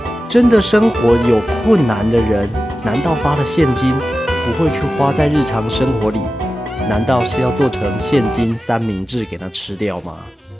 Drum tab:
HH |x-xxx-x-xxx-x-x-|x-x-x-x-xxxxx-x-|x-xxx-x-xxx-x-x-|x-x-x-x-xxxxx-x-|
SD |r-r-r--r-r-r-r--|r-r-r--r-r-r-r--|r-r-r--r-r-r-r--|r-r-r--r-r-r-r--|
BD |o--oo--oo--oo--o|o--oo--oo--oo--o|o--oo--oo--oo--o|o--oo--oo--oo--o|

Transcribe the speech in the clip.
真的生活有困难的人，难道发了现金不会去花在日常生活里？难道是要做成现金三明治给他吃掉吗？